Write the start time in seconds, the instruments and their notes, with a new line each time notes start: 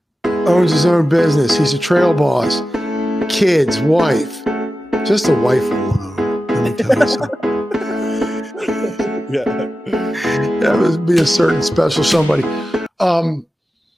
0.24 grand piano G#3 B3 E4 G#4
0.71 grand piano G#3 B3 E4 G#4
1.18 grand piano G#3 B3 E4 G#4
1.49 grand piano G#3 B3 E4 G#4
1.96 grand piano G#3 B3 E4 G#4
2.43 grand piano G#3 B3 E4 G#4
2.74 grand piano A3 C#4 E4 A4
3.21 grand piano A3 C#4 E4 A4
3.68 grand piano A3 C#4 E4 A4
3.99 grand piano A3 C#4 F#4 A4
4.46 grand piano A3 C#4 F#4 A4
4.93 grand piano A3 C#4 F#4 A4
5.24 grand piano G#3 B3 E4 G#4
5.71 grand piano G#3 B3 E4 G#4
6.17 grand piano G#3 B3 E4 G#4
6.49 grand piano G#3 B3 E4 G#4
6.96 grand piano G#3 B3 E4 G#4
7.43 grand piano G#3 B3 E4 G#4
7.74 grand piano A3 C#4 E4 A4
8.21 grand piano A3 C#4 E4 A4
8.68 grand piano A3 C#4 E4 A4
8.99 grand piano A3 C#4 F#4 A4
9.46 grand piano A3 C#4 F#4 A4
9.93 grand piano A3 C#4 F#4 A4
10.24 grand piano G#3 B3 E4 G#4
10.71 grand piano G#3 B3 E4 G#4
11.17 grand piano G#3 B3 E4 G#4, snare, clap
11.49 grand piano G#3 B3 E4 G#4
11.96 grand piano G#3 B3 E4 G#4
12.11 snare, clap
12.42 grand piano G#3 B3 E4 G#4
12.74 grand piano A3 C#4 E4 A4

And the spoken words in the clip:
Owns his own business. He's a trail boss. Kids, wife, just a wife alone. Let me tell you something. yeah. that would be a certain special somebody. Um,